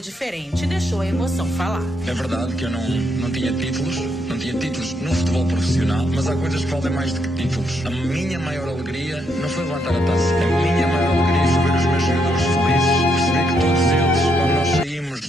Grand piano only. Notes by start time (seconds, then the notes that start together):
0.52 F2
1.13 C4
1.73 G#4
2.32 C4
2.87 C3
3.42 C4
3.97 G#4
4.54 C4
5.11 F2
5.68 C3
6.26 G#4
6.84 C4
7.44 C3
8.04 C4
8.64 G#4
9.28 C4
9.89 F2
10.19 C4
10.49 F4
10.79 C4
11.11 F2
11.43 C3
11.74 F4
12.07 C4
12.39 F2
12.68 C3
12.99 F4
13.28 C4
13.56 F2
13.85 C3
14.15 F4
14.44 C4
14.73 D#2